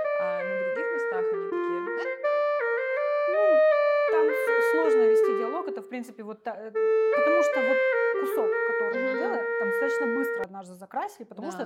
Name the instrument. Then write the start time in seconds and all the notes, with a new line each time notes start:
clarinet
0.04 D5
0.40 C5
0.76 A#4
1.13 A4
1.34 G4
1.52 F4
1.87 A#4
2.05 C5
2.24 D5
2.60 A#4
2.78 C5
2.97 D5
3.34 D#5
3.72 D5
4.09 A4
4.29 C5
4.47 A#4
4.84 A4
5.23 G4
6.75 A4
7.14 D5
7.53 C5
7.93 A#4
8.14 G4
8.32 A4
8.53 A#4
8.94 C5
9.14 A#4
10.39 A#4